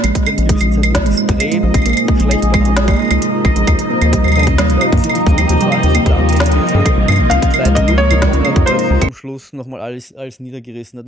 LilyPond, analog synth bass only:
\new Staff \with { instrumentName = "Analog synth bass" } { \clef bass \time 4/4 \key bes \minor \tempo 4 = 132 bes,,16 r8 bes,,16 r16 bes,,4 aes,,16 r16 des,16 r8 bes,,16 bes,,16 | bes,,16 r8 bes,,16 r16 bes,,4 aes,,16 r16 des,16 r8 bes,,16 bes,,16 | ees,16 r8 ees,16 r16 ees,4 des,16 r16 g,16 r8 ees,16 ees,16 | ees,16 r8 ees,16 r16 ees,4 des,16 r16 g,16 r16 bes,,16 g,16 bes,,16 |
des,16 r8 des,16 r16 des,8. r16 des,16 r16 f,16 r8 des,16 des,16 | }